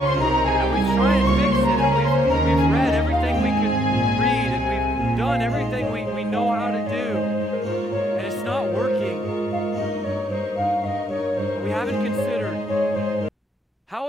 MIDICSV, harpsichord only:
0, 0, Header, 1, 2, 480
1, 0, Start_track
1, 0, Key_signature, -4, "major"
1, 0, Tempo, 532860
1, 1131, Time_signature, 4, 2, 24, 8
1, 7856, Tempo, 528634
1, 12001, End_track
2, 0, Start_track
2, 0, Title_t, "Harpsichord"
2, 0, Program_c, 0, 6
2, 0, Note_on_c, 0, 58, 64
2, 0, Note_on_c, 0, 63, 59
2, 0, Note_on_c, 0, 67, 65
2, 120, Note_off_c, 0, 58, 0
2, 127, Note_off_c, 0, 63, 0
2, 130, Note_on_c, 0, 60, 55
2, 133, Note_off_c, 0, 67, 0
2, 146, Note_on_c, 0, 63, 59
2, 161, Note_on_c, 0, 68, 58
2, 172, Note_on_c, 0, 48, 62
2, 615, Note_off_c, 0, 48, 0
2, 655, Note_on_c, 0, 36, 58
2, 1079, Note_off_c, 0, 60, 0
2, 1087, Note_off_c, 0, 63, 0
2, 1092, Note_on_c, 0, 58, 56
2, 1094, Note_off_c, 0, 68, 0
2, 1096, Note_off_c, 0, 36, 0
2, 1105, Note_on_c, 0, 61, 57
2, 1122, Note_on_c, 0, 65, 56
2, 1132, Note_on_c, 0, 49, 66
2, 1573, Note_off_c, 0, 49, 0
2, 1594, Note_off_c, 0, 61, 0
2, 1605, Note_on_c, 0, 61, 60
2, 2038, Note_off_c, 0, 58, 0
2, 2046, Note_off_c, 0, 61, 0
2, 2053, Note_off_c, 0, 65, 0
2, 2057, Note_on_c, 0, 61, 49
2, 2071, Note_on_c, 0, 63, 53
2, 2088, Note_on_c, 0, 51, 57
2, 2530, Note_off_c, 0, 51, 0
2, 2559, Note_on_c, 0, 39, 47
2, 2998, Note_on_c, 0, 56, 54
2, 3005, Note_off_c, 0, 61, 0
2, 3009, Note_off_c, 0, 39, 0
2, 3011, Note_on_c, 0, 60, 51
2, 3012, Note_off_c, 0, 63, 0
2, 3027, Note_on_c, 0, 63, 52
2, 3040, Note_on_c, 0, 44, 55
2, 3493, Note_off_c, 0, 44, 0
2, 3526, Note_on_c, 0, 46, 51
2, 3977, Note_off_c, 0, 46, 0
2, 4013, Note_on_c, 0, 48, 52
2, 4462, Note_off_c, 0, 48, 0
2, 4493, Note_on_c, 0, 46, 48
2, 4921, Note_off_c, 0, 56, 0
2, 4928, Note_off_c, 0, 60, 0
2, 4935, Note_on_c, 0, 56, 31
2, 4936, Note_off_c, 0, 63, 0
2, 4943, Note_off_c, 0, 46, 0
2, 4954, Note_on_c, 0, 60, 31
2, 4966, Note_on_c, 0, 68, 31
2, 4981, Note_on_c, 0, 44, 32
2, 5197, Note_off_c, 0, 44, 0
2, 5216, Note_on_c, 0, 44, 34
2, 5435, Note_off_c, 0, 44, 0
2, 5455, Note_on_c, 0, 44, 33
2, 5674, Note_off_c, 0, 44, 0
2, 5701, Note_on_c, 0, 44, 33
2, 5917, Note_off_c, 0, 44, 0
2, 5942, Note_on_c, 0, 44, 32
2, 6158, Note_off_c, 0, 44, 0
2, 6185, Note_on_c, 0, 44, 36
2, 6399, Note_off_c, 0, 44, 0
2, 6419, Note_on_c, 0, 44, 28
2, 6635, Note_off_c, 0, 44, 0
2, 6668, Note_on_c, 0, 44, 33
2, 6839, Note_off_c, 0, 56, 0
2, 6849, Note_off_c, 0, 60, 0
2, 6854, Note_off_c, 0, 68, 0
2, 6865, Note_on_c, 0, 58, 32
2, 6879, Note_off_c, 0, 44, 0
2, 6883, Note_on_c, 0, 61, 29
2, 6893, Note_on_c, 0, 65, 32
2, 6904, Note_on_c, 0, 44, 34
2, 7117, Note_off_c, 0, 44, 0
2, 7144, Note_on_c, 0, 44, 34
2, 7358, Note_off_c, 0, 44, 0
2, 7387, Note_on_c, 0, 44, 34
2, 7600, Note_off_c, 0, 44, 0
2, 7630, Note_on_c, 0, 44, 36
2, 7840, Note_off_c, 0, 44, 0
2, 7869, Note_on_c, 0, 44, 31
2, 8080, Note_off_c, 0, 44, 0
2, 8101, Note_on_c, 0, 44, 35
2, 8316, Note_off_c, 0, 44, 0
2, 8338, Note_on_c, 0, 44, 31
2, 8554, Note_off_c, 0, 44, 0
2, 8574, Note_on_c, 0, 44, 34
2, 8759, Note_off_c, 0, 58, 0
2, 8770, Note_on_c, 0, 58, 33
2, 8774, Note_off_c, 0, 61, 0
2, 8779, Note_off_c, 0, 65, 0
2, 8787, Note_on_c, 0, 61, 33
2, 8792, Note_off_c, 0, 44, 0
2, 8801, Note_on_c, 0, 63, 31
2, 8816, Note_on_c, 0, 43, 39
2, 9033, Note_off_c, 0, 43, 0
2, 9052, Note_on_c, 0, 43, 36
2, 9271, Note_off_c, 0, 43, 0
2, 9294, Note_on_c, 0, 43, 32
2, 9513, Note_off_c, 0, 43, 0
2, 9530, Note_on_c, 0, 43, 37
2, 9750, Note_off_c, 0, 43, 0
2, 9761, Note_on_c, 0, 43, 38
2, 9986, Note_off_c, 0, 43, 0
2, 10008, Note_on_c, 0, 43, 37
2, 10229, Note_off_c, 0, 43, 0
2, 10240, Note_on_c, 0, 43, 33
2, 10465, Note_off_c, 0, 43, 0
2, 10498, Note_on_c, 0, 43, 36
2, 10679, Note_off_c, 0, 58, 0
2, 10687, Note_off_c, 0, 61, 0
2, 10688, Note_on_c, 0, 56, 36
2, 10694, Note_off_c, 0, 63, 0
2, 10700, Note_on_c, 0, 60, 32
2, 10712, Note_on_c, 0, 63, 35
2, 10714, Note_off_c, 0, 43, 0
2, 10727, Note_on_c, 0, 44, 38
2, 10948, Note_off_c, 0, 44, 0
2, 10968, Note_on_c, 0, 44, 37
2, 11188, Note_off_c, 0, 44, 0
2, 11211, Note_on_c, 0, 44, 36
2, 11430, Note_off_c, 0, 44, 0
2, 11456, Note_on_c, 0, 44, 39
2, 11672, Note_off_c, 0, 44, 0
2, 11697, Note_on_c, 0, 44, 40
2, 11912, Note_off_c, 0, 44, 0
2, 11933, Note_on_c, 0, 44, 38
2, 12001, Note_off_c, 0, 44, 0
2, 12001, Note_off_c, 0, 56, 0
2, 12001, Note_off_c, 0, 60, 0
2, 12001, Note_off_c, 0, 63, 0
2, 12001, End_track
0, 0, End_of_file